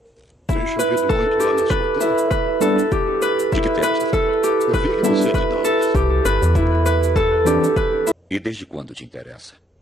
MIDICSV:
0, 0, Header, 1, 5, 480
1, 0, Start_track
1, 0, Key_signature, 1, "minor"
1, 0, Tempo, 606061
1, 391, Time_signature, 4, 2, 24, 8
1, 6429, End_track
2, 0, Start_track
2, 0, Title_t, "Harp"
2, 0, Program_c, 0, 46
2, 386, Note_on_c, 0, 64, 67
2, 624, Note_on_c, 0, 71, 83
2, 865, Note_on_c, 0, 69, 84
2, 1105, Note_on_c, 0, 67, 62
2, 1342, Note_off_c, 0, 71, 0
2, 1346, Note_on_c, 0, 71, 91
2, 1584, Note_off_c, 0, 64, 0
2, 1587, Note_on_c, 0, 64, 66
2, 1822, Note_off_c, 0, 71, 0
2, 1825, Note_on_c, 0, 71, 90
2, 2066, Note_off_c, 0, 69, 0
2, 2069, Note_on_c, 0, 69, 84
2, 2306, Note_off_c, 0, 67, 0
2, 2309, Note_on_c, 0, 67, 70
2, 2547, Note_off_c, 0, 71, 0
2, 2550, Note_on_c, 0, 71, 88
2, 2788, Note_off_c, 0, 64, 0
2, 2791, Note_on_c, 0, 64, 76
2, 3028, Note_off_c, 0, 71, 0
2, 3031, Note_on_c, 0, 71, 90
2, 3268, Note_off_c, 0, 69, 0
2, 3271, Note_on_c, 0, 69, 90
2, 3508, Note_off_c, 0, 67, 0
2, 3511, Note_on_c, 0, 67, 64
2, 3748, Note_off_c, 0, 71, 0
2, 3751, Note_on_c, 0, 71, 96
2, 3991, Note_off_c, 0, 64, 0
2, 3994, Note_on_c, 0, 64, 69
2, 4230, Note_off_c, 0, 71, 0
2, 4233, Note_on_c, 0, 71, 90
2, 4467, Note_off_c, 0, 69, 0
2, 4470, Note_on_c, 0, 69, 85
2, 4710, Note_off_c, 0, 67, 0
2, 4713, Note_on_c, 0, 67, 70
2, 4948, Note_off_c, 0, 71, 0
2, 4951, Note_on_c, 0, 71, 94
2, 5186, Note_off_c, 0, 64, 0
2, 5189, Note_on_c, 0, 64, 74
2, 5427, Note_off_c, 0, 71, 0
2, 5430, Note_on_c, 0, 71, 90
2, 5666, Note_off_c, 0, 69, 0
2, 5669, Note_on_c, 0, 69, 99
2, 5906, Note_off_c, 0, 67, 0
2, 5909, Note_on_c, 0, 67, 69
2, 6145, Note_off_c, 0, 71, 0
2, 6148, Note_on_c, 0, 71, 92
2, 6386, Note_off_c, 0, 64, 0
2, 6389, Note_on_c, 0, 64, 68
2, 6429, Note_off_c, 0, 64, 0
2, 6429, Note_off_c, 0, 67, 0
2, 6429, Note_off_c, 0, 69, 0
2, 6429, Note_off_c, 0, 71, 0
2, 6429, End_track
3, 0, Start_track
3, 0, Title_t, "Tine electric piano"
3, 0, Program_c, 1, 4
3, 2063, Note_on_c, 1, 55, 64
3, 2070, Note_on_c, 1, 59, 64
3, 2078, Note_on_c, 1, 62, 73
3, 2219, Note_off_c, 1, 55, 0
3, 2223, Note_off_c, 1, 59, 0
3, 2227, Note_off_c, 1, 62, 0
3, 3982, Note_on_c, 1, 55, 68
3, 3989, Note_on_c, 1, 59, 61
3, 3997, Note_on_c, 1, 62, 74
3, 4138, Note_off_c, 1, 55, 0
3, 4142, Note_off_c, 1, 59, 0
3, 4146, Note_off_c, 1, 62, 0
3, 5900, Note_on_c, 1, 52, 70
3, 5909, Note_on_c, 1, 60, 64
3, 5917, Note_on_c, 1, 62, 74
3, 6058, Note_off_c, 1, 52, 0
3, 6062, Note_off_c, 1, 60, 0
3, 6066, Note_off_c, 1, 62, 0
3, 6429, End_track
4, 0, Start_track
4, 0, Title_t, "FM bass"
4, 0, Program_c, 2, 39
4, 4710, Note_on_c, 2, 36, 95
4, 4912, Note_off_c, 2, 36, 0
4, 4951, Note_on_c, 2, 31, 84
4, 5063, Note_off_c, 2, 31, 0
4, 5087, Note_on_c, 2, 40, 82
4, 6007, Note_off_c, 2, 40, 0
4, 6429, End_track
5, 0, Start_track
5, 0, Title_t, "Drums"
5, 389, Note_on_c, 9, 36, 91
5, 392, Note_on_c, 9, 69, 28
5, 468, Note_off_c, 9, 36, 0
5, 471, Note_off_c, 9, 69, 0
5, 631, Note_on_c, 9, 69, 68
5, 710, Note_off_c, 9, 69, 0
5, 770, Note_on_c, 9, 69, 36
5, 849, Note_off_c, 9, 69, 0
5, 870, Note_on_c, 9, 36, 96
5, 872, Note_on_c, 9, 69, 28
5, 949, Note_off_c, 9, 36, 0
5, 951, Note_off_c, 9, 69, 0
5, 1113, Note_on_c, 9, 69, 65
5, 1192, Note_off_c, 9, 69, 0
5, 1251, Note_on_c, 9, 69, 36
5, 1330, Note_off_c, 9, 69, 0
5, 1350, Note_on_c, 9, 36, 97
5, 1352, Note_on_c, 9, 69, 28
5, 1429, Note_off_c, 9, 36, 0
5, 1431, Note_off_c, 9, 69, 0
5, 1592, Note_on_c, 9, 69, 68
5, 1671, Note_off_c, 9, 69, 0
5, 1728, Note_on_c, 9, 69, 38
5, 1807, Note_off_c, 9, 69, 0
5, 1831, Note_on_c, 9, 36, 94
5, 1831, Note_on_c, 9, 69, 30
5, 1910, Note_off_c, 9, 36, 0
5, 1911, Note_off_c, 9, 69, 0
5, 2070, Note_on_c, 9, 69, 65
5, 2150, Note_off_c, 9, 69, 0
5, 2208, Note_on_c, 9, 69, 39
5, 2287, Note_off_c, 9, 69, 0
5, 2311, Note_on_c, 9, 36, 96
5, 2311, Note_on_c, 9, 69, 29
5, 2390, Note_off_c, 9, 36, 0
5, 2390, Note_off_c, 9, 69, 0
5, 2551, Note_on_c, 9, 69, 71
5, 2630, Note_off_c, 9, 69, 0
5, 2688, Note_on_c, 9, 69, 38
5, 2767, Note_off_c, 9, 69, 0
5, 2792, Note_on_c, 9, 36, 99
5, 2792, Note_on_c, 9, 69, 30
5, 2871, Note_off_c, 9, 36, 0
5, 2871, Note_off_c, 9, 69, 0
5, 3033, Note_on_c, 9, 69, 69
5, 3112, Note_off_c, 9, 69, 0
5, 3170, Note_on_c, 9, 69, 39
5, 3249, Note_off_c, 9, 69, 0
5, 3272, Note_on_c, 9, 36, 100
5, 3273, Note_on_c, 9, 69, 30
5, 3351, Note_off_c, 9, 36, 0
5, 3352, Note_off_c, 9, 69, 0
5, 3514, Note_on_c, 9, 69, 70
5, 3594, Note_off_c, 9, 69, 0
5, 3651, Note_on_c, 9, 69, 40
5, 3730, Note_off_c, 9, 69, 0
5, 3751, Note_on_c, 9, 36, 92
5, 3754, Note_on_c, 9, 69, 33
5, 3830, Note_off_c, 9, 36, 0
5, 3833, Note_off_c, 9, 69, 0
5, 3994, Note_on_c, 9, 69, 65
5, 4073, Note_off_c, 9, 69, 0
5, 4130, Note_on_c, 9, 69, 42
5, 4209, Note_off_c, 9, 69, 0
5, 4231, Note_on_c, 9, 36, 98
5, 4234, Note_on_c, 9, 69, 31
5, 4310, Note_off_c, 9, 36, 0
5, 4313, Note_off_c, 9, 69, 0
5, 4474, Note_on_c, 9, 69, 71
5, 4553, Note_off_c, 9, 69, 0
5, 4612, Note_on_c, 9, 69, 41
5, 4691, Note_off_c, 9, 69, 0
5, 4710, Note_on_c, 9, 36, 102
5, 4715, Note_on_c, 9, 69, 31
5, 4789, Note_off_c, 9, 36, 0
5, 4794, Note_off_c, 9, 69, 0
5, 4955, Note_on_c, 9, 69, 76
5, 5034, Note_off_c, 9, 69, 0
5, 5090, Note_on_c, 9, 69, 43
5, 5170, Note_off_c, 9, 69, 0
5, 5190, Note_on_c, 9, 36, 107
5, 5193, Note_on_c, 9, 69, 31
5, 5269, Note_off_c, 9, 36, 0
5, 5272, Note_off_c, 9, 69, 0
5, 5434, Note_on_c, 9, 69, 75
5, 5514, Note_off_c, 9, 69, 0
5, 5571, Note_on_c, 9, 69, 43
5, 5650, Note_off_c, 9, 69, 0
5, 5669, Note_on_c, 9, 36, 99
5, 5675, Note_on_c, 9, 69, 33
5, 5748, Note_off_c, 9, 36, 0
5, 5754, Note_off_c, 9, 69, 0
5, 5914, Note_on_c, 9, 69, 71
5, 5993, Note_off_c, 9, 69, 0
5, 6050, Note_on_c, 9, 69, 41
5, 6130, Note_off_c, 9, 69, 0
5, 6150, Note_on_c, 9, 36, 102
5, 6152, Note_on_c, 9, 69, 32
5, 6229, Note_off_c, 9, 36, 0
5, 6232, Note_off_c, 9, 69, 0
5, 6394, Note_on_c, 9, 69, 78
5, 6429, Note_off_c, 9, 69, 0
5, 6429, End_track
0, 0, End_of_file